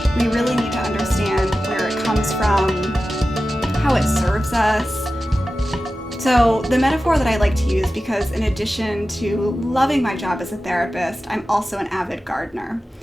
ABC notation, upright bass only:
X:1
M:4/4
L:1/16
Q:"Swing 16ths" 1/4=114
K:Emix
V:1 name="Upright bass" clef=bass
D,, z D,,6 F,, z2 F,, z4 | z2 D,,6 D,,3 F,, A,,,2 D,, z | C,, z C,,6 F,, z2 E,, z4 | z2 C,,6 C,,3 E,, z2 C,, z |
E,,12 z4 | z16 |]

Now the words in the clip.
We really need to understand where it comes from, how it serves us. So, the metaphor that I like to use, because in addition to loving my job as a therapist, I'm also an avid gardener.